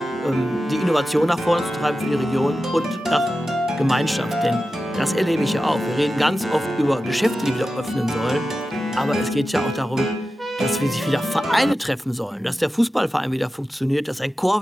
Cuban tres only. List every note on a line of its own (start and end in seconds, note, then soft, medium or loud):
0.00 0.11 C5 medium
1.38 1.58 C5 medium
1.59 1.71 E5 medium
2.64 2.84 C5 medium
2.84 3.05 D5 medium
3.06 3.26 F5 loud
3.27 3.47 E5 loud
3.47 3.68 F5 loud
3.68 3.89 G#5 medium
3.89 4.10 A5 loud
4.10 4.31 G5 medium
4.31 4.52 F5 medium
4.52 4.73 E5 medium
4.73 4.94 D5 loud
4.94 6.16 C5 medium
7.24 7.45 A#4 loud
7.45 7.66 B4 loud
7.67 7.87 D4 medium
7.87 8.08 F#4 medium
8.08 8.29 A4 loud
8.29 8.50 B4 loud
8.50 8.63 D5 loud
8.93 9.13 G5 loud
9.13 9.27 G#4 medium
9.13 9.27 B4 medium
9.13 9.27 E5 medium
9.55 9.69 G#4 medium
9.55 9.69 B4 medium
9.55 9.69 E5 medium
9.97 10.11 G#4 loud
9.97 10.11 B4 loud
9.97 10.11 E5 medium
10.60 10.74 G#4 loud
10.60 10.74 B4 loud
10.60 10.74 E5 loud
11.02 11.22 E4 medium
11.23 11.43 C5 medium
11.44 11.73 G4 medium